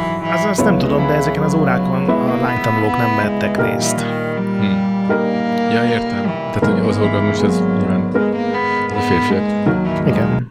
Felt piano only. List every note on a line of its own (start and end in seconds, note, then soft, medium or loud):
0.00 0.55 G#1 medium
0.00 0.55 G#2 medium
0.00 0.51 F#3 medium
0.00 0.51 E4 medium
0.00 0.52 F#4 medium
0.58 3.55 C#2 medium
0.58 3.55 C#3 medium
0.58 2.01 B3 medium
0.58 2.01 E4 medium
0.58 2.01 C#5 medium
2.08 3.51 B3 medium
2.08 3.51 E4 medium
2.08 3.52 E5 medium
3.58 6.58 A#2 medium
3.58 5.02 G3 medium
3.58 5.02 D#4 soft
3.58 5.02 A#4 medium
5.09 6.55 G3 medium
5.09 6.55 D#4 medium
5.09 6.55 A#4 medium
6.62 9.62 G#1 medium
6.62 9.62 G#2 soft
6.62 8.07 G#3 medium
6.62 8.07 B3 soft
6.62 8.07 A#4 medium
8.14 9.58 G#3 medium
8.14 9.59 B3 medium
8.14 9.59 A#4 medium
9.66 10.39 D#2 medium
9.66 10.39 D#3 medium
9.66 10.39 F#3 medium
9.66 10.39 D#4 medium
9.66 10.39 A#4 medium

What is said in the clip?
Az, azt nem tudom, de ezeken az órákon a lánytanulók nem vettek részt. Hm. Ja, értem. Tehát, hogy az orgazmus, az nyilván az a férfiak Igen.